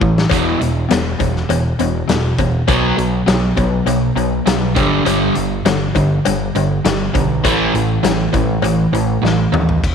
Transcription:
0.00 0.24 A1 medium
0.00 0.27 A2 medium
0.00 0.27 E3 medium
0.00 kick medium
0.18 snare medium
0.30 0.54 E1 medium
0.30 0.58 E2 medium
0.30 0.58 B2 loud
0.30 0.58 E3 loud
0.30 kick loud
0.30 closed hi-hat loud
0.30 cowbell medium
0.59 0.84 E1 medium
0.59 0.86 E2 medium
0.59 0.86 B2 medium
0.59 closed hi-hat medium
0.89 1.13 E1 medium
0.89 1.16 E2 medium
0.89 1.16 B2 medium
0.89 snare loud
0.89 closed hi-hat medium
0.89 cowbell medium
1.19 1.43 E1 medium
1.19 1.46 E2 medium
1.19 1.46 B2 medium
1.19 kick medium
1.19 closed hi-hat medium
1.19 cowbell medium
1.36 snare soft
1.49 1.72 E1 loud
1.49 1.76 E2 medium
1.49 1.76 B2 medium
1.49 closed hi-hat medium
1.49 cowbell medium
1.79 2.02 E1 medium
1.79 2.06 E2 medium
1.79 2.06 B2 medium
1.79 closed hi-hat medium
1.79 cowbell medium
2.08 2.32 E1 medium
2.08 2.35 E2 medium
2.08 2.35 B2 medium
2.08 snare loud
2.08 closed hi-hat medium
2.38 2.61 E1 medium
2.38 2.65 E2 medium
2.38 2.66 B2 medium
2.38 kick medium
2.38 closed hi-hat medium
2.38 cowbell medium
2.67 2.91 B1 loud
2.67 2.96 B2 medium
2.67 2.96 F#3 medium
2.67 2.96 B3 loud
2.67 kick loud
2.67 closed hi-hat medium
2.67 cowbell medium
2.97 3.21 B1 medium
2.97 3.24 B2 medium
2.97 3.24 F#3 medium
2.97 closed hi-hat medium
3.26 3.51 B1 medium
3.26 3.54 B2 medium
3.26 3.54 F#3 medium
3.26 snare loud
3.26 closed hi-hat medium
3.26 cowbell medium
3.57 3.80 B1 medium
3.57 3.84 B2 medium
3.57 3.84 F#3 medium
3.57 kick medium
3.57 closed hi-hat medium
3.57 cowbell medium
3.86 4.09 B1 medium
3.86 4.13 B2 medium
3.86 4.14 F#3 medium
3.86 closed hi-hat medium
3.86 cowbell medium
4.16 4.39 B1 medium
4.16 4.43 B2 medium
4.16 4.43 F#3 medium
4.16 closed hi-hat medium
4.16 cowbell medium
4.46 4.78 B1 medium
4.46 4.73 B2 medium
4.46 4.73 F#3 medium
4.46 snare loud
4.46 closed hi-hat loud
4.75 5.00 G1 medium
4.75 5.04 G2 medium
4.75 5.04 D3 medium
4.75 5.05 G3 medium
4.75 kick loud
4.75 closed hi-hat medium
4.75 cowbell medium
5.05 5.29 G1 loud
5.05 5.34 G2 medium
5.05 5.34 D3 loud
5.05 5.34 G3 loud
5.05 closed hi-hat loud
5.05 cowbell medium
5.35 5.60 G1 medium
5.35 5.62 G2 medium
5.35 5.63 D3 medium
5.35 closed hi-hat medium
5.65 5.89 G1 medium
5.65 5.92 G2 medium
5.65 5.93 D3 medium
5.65 snare loud
5.65 closed hi-hat medium
5.65 cowbell medium
5.95 6.18 G1 medium
5.95 6.22 G2 medium
5.95 6.22 D3 medium
5.95 kick medium
5.95 closed hi-hat medium
5.95 cowbell medium
6.25 6.49 G1 medium
6.25 6.52 G2 medium
6.25 6.52 D3 medium
6.25 closed hi-hat loud
6.25 cowbell medium
6.55 6.79 G1 medium
6.55 6.82 G2 medium
6.55 6.82 D3 medium
6.55 closed hi-hat medium
6.55 cowbell medium
6.84 7.08 G1 medium
6.84 7.12 G2 medium
6.84 7.12 D3 medium
6.84 snare loud
6.84 closed hi-hat loud
7.14 7.45 B1 medium
7.14 7.41 G2 medium
7.14 7.41 D3 medium
7.14 kick medium
7.14 closed hi-hat medium
7.14 cowbell medium
7.44 7.68 A1 loud
7.44 7.72 A2 medium
7.44 7.72 E3 loud
7.44 7.73 A3 loud
7.44 kick loud
7.44 closed hi-hat loud
7.44 cowbell loud
7.74 7.97 A1 medium
7.74 8.01 A2 medium
7.74 8.01 E3 medium
7.74 closed hi-hat medium
8.03 8.26 A1 medium
8.03 8.31 A2 medium
8.03 8.31 E3 medium
8.03 snare loud
8.03 closed hi-hat medium
8.03 cowbell medium
8.33 8.57 A1 medium
8.33 8.61 A2 medium
8.33 8.61 E3 medium
8.33 kick medium
8.33 closed hi-hat medium
8.33 cowbell medium
8.62 8.86 A1 medium
8.62 8.91 A2 medium
8.62 8.91 E3 medium
8.62 closed hi-hat medium
8.62 cowbell medium
8.92 9.16 A1 medium
8.92 9.21 A2 medium
8.92 9.21 E3 medium
8.92 closed hi-hat medium
8.92 cowbell medium
9.22 9.46 A1 medium
9.22 9.50 A2 medium
9.22 9.51 E3 medium
9.22 snare medium
9.52 9.85 D#2 medium
9.52 9.80 A2 medium
9.52 9.80 E3 medium
9.52 mid tom loud
9.52 cowbell medium
9.69 floor tom medium
9.84 9.94 E1 medium
9.84 kick medium
9.84 crash medium

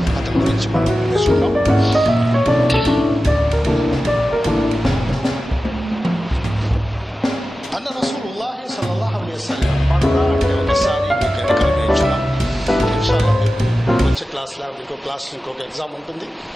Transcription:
0.06 0.46 A1 medium
0.06 kick medium
0.06 crash medium
0.35 0.46 E3 medium
0.35 0.46 F#3 medium
0.35 0.47 B3 soft
0.35 0.47 C#4 medium
0.46 0.86 A1 medium
0.46 hi-hat pedal soft
0.46 ride medium
0.74 0.86 E3 medium
0.74 0.86 F#3 medium
0.74 0.86 B3 medium
0.74 0.86 E4 medium
0.86 1.25 E2 medium
0.86 1.14 F#4 medium
0.86 hi-hat pedal medium
0.86 ride medium
1.15 1.27 G#4 medium
1.26 1.65 F#2 medium
1.26 1.51 E3 soft
1.26 1.51 G#3 soft
1.26 1.51 A#3 soft
1.26 1.52 C#4 soft
1.26 ride medium
1.30 1.54 A#4 medium
1.55 1.67 D5 medium
1.65 2.05 G#2 medium
1.65 1.91 E3 medium
1.65 1.91 G#3 medium
1.65 1.91 A#3 medium
1.65 1.91 C#4 medium
1.65 hi-hat pedal soft
1.65 ride medium
1.70 1.94 F#5 medium
1.92 2.07 D#5 medium
1.92 ride soft
2.05 2.45 A#2 medium
2.05 2.33 E5 medium
2.05 ride soft
2.34 2.46 C#5 medium
2.46 2.85 B2 medium
2.46 2.71 E3 medium
2.46 2.71 A3 soft
2.46 2.71 C#4 soft
2.46 2.71 D4 medium
2.46 2.73 D5 medium
2.46 ride medium
2.72 2.81 A4 medium
2.72 kick soft
2.85 3.24 A2 medium
2.85 3.10 E3 medium
2.85 3.11 A3 medium
2.85 3.11 C#4 medium
2.85 3.11 D4 medium
2.85 hi-hat pedal soft
2.85 ride medium
3.25 3.64 D2 medium
3.25 3.52 D5 medium
3.25 hi-hat pedal medium
3.25 ride medium
3.51 3.90 A#4 medium
3.51 ride soft
3.64 3.90 C2 medium
3.64 3.90 E3 soft
3.64 3.90 A3 soft
3.64 3.90 A#3 soft
3.64 3.91 D4 medium
3.64 ride medium
3.92 muted upright bass stroke soft
3.92 snare medium
4.05 4.30 A#1 medium
4.05 4.32 D5 medium
4.05 ride medium
4.32 4.69 A#4 medium
4.32 muted upright bass stroke soft
4.44 4.84 A1 medium
4.44 4.70 E3 medium
4.44 4.70 A3 soft
4.44 4.70 A#3 soft
4.44 4.70 D4 medium
4.44 hi-hat pedal soft
4.44 ride medium
4.71 ride soft
4.85 5.11 F1 medium
4.85 snare medium
5.12 snare soft
5.24 snare medium
5.24 hi-hat pedal soft
5.51 kick medium
5.65 high tom medium
5.91 high tom medium
6.05 mid tom medium
6.31 kick medium
6.44 floor tom medium
6.44 hi-hat pedal soft
6.71 kick medium
7.24 snare loud
7.63 hi-hat pedal soft
7.90 snare soft
8.02 snare medium
8.69 snare soft
8.82 floor tom medium
8.82 hi-hat pedal medium
9.09 floor tom soft
9.22 floor tom soft
9.49 snare medium
9.62 10.01 C#2 medium
9.62 kick medium
9.62 crash medium
10.01 10.41 E2 medium
10.01 10.64 G#3 medium
10.01 10.64 B3 medium
10.01 10.64 C#4 medium
10.01 10.64 E4 medium
10.01 hi-hat pedal medium
10.01 ride medium
10.41 10.81 F#2 medium
10.41 10.69 B4 medium
10.41 hi-hat pedal soft
10.41 ride medium
10.68 10.82 C#5 medium
10.68 kick soft
10.81 11.20 G2 medium
10.81 11.09 D5 medium
10.81 ride medium
11.10 11.22 F5 loud
11.21 11.60 F2 medium
11.21 11.48 E5 medium
11.21 hi-hat pedal medium
11.21 ride medium
11.44 11.46 C#5 medium
11.44 ride soft
11.49 11.61 A3 medium
11.49 11.61 B3 medium
11.49 11.61 D4 medium
11.49 11.61 F4 medium
11.49 11.62 D5 medium
11.61 12.00 D2 medium
11.61 11.88 C#5 medium
11.61 ride soft
11.88 12.00 G3 medium
11.88 12.00 B3 medium
11.88 12.01 D4 medium
11.88 12.01 E4 medium
11.88 12.01 D5 medium
12.00 12.39 C2 medium
12.00 12.64 E5 loud
12.00 ride medium
12.40 12.79 G1 medium
12.40 hi-hat pedal medium
12.40 ride medium
12.66 12.80 G3 medium
12.66 12.80 B3 medium
12.66 12.80 D4 medium
12.66 12.81 E4 medium
12.66 12.81 B4 medium
12.66 ride soft
12.80 13.19 A1 medium
12.80 13.08 A4 medium
12.80 hi-hat pedal medium
12.80 ride medium
13.06 13.21 B4 medium
13.06 kick medium
13.19 13.59 G#1 medium
13.19 13.97 C5 medium
13.19 ride medium
13.46 ride soft
13.59 13.99 A#1 medium
13.59 ride medium
13.87 13.99 F#3 medium
13.87 13.99 A#3 medium
13.87 13.99 C4 medium
13.87 14.00 F4 medium
13.99 14.15 C2 medium
13.99 hi-hat pedal soft
13.99 ride medium

